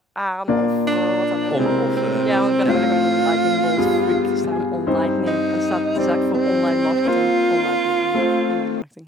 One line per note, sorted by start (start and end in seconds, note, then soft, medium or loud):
0.48 1.54 A#2 medium
0.48 1.15 A#3 medium
0.48 1.15 D4 medium
0.48 1.15 F4 medium
0.48 1.15 D5 medium
0.87 1.60 D4 medium
1.58 2.64 C3 medium
1.58 2.24 G#3 medium
1.58 2.24 C4 soft
1.58 1.95 C4 medium
1.58 2.25 E4 soft
1.58 1.65 G#4 soft
1.66 2.28 A#4 medium
1.96 2.71 C4 medium
2.67 3.73 A2 soft
2.67 2.74 G3 soft
2.67 3.34 C4 medium
2.67 3.35 F4 medium
2.67 4.51 F4 medium
2.67 3.35 C5 medium
2.73 3.37 A3 medium
3.77 4.83 G2 medium
3.77 4.43 G3 medium
3.77 4.44 B3 medium
3.77 4.44 F4 medium
3.77 4.44 G#4 medium
4.14 4.48 F5 medium
4.51 4.85 G#5 soft
4.87 5.92 G2 medium
4.87 5.53 G3 medium
4.87 5.53 C4 medium
4.87 5.53 D#4 medium
4.87 5.54 C5 medium
5.27 5.94 D#4 medium
5.96 6.62 G3 medium
5.96 6.63 C4 soft
5.96 6.32 C4 medium
5.96 6.63 D#4 soft
5.96 6.63 D5 medium
6.34 7.10 C4 medium
7.05 7.72 A#3 medium
7.05 7.72 C4 medium
7.05 7.72 F4 medium
7.05 8.82 F4 medium
7.05 7.73 C5 medium
8.14 8.82 A3 medium
8.14 8.82 C4 medium
8.14 8.82 F4 medium
8.14 8.82 C5 medium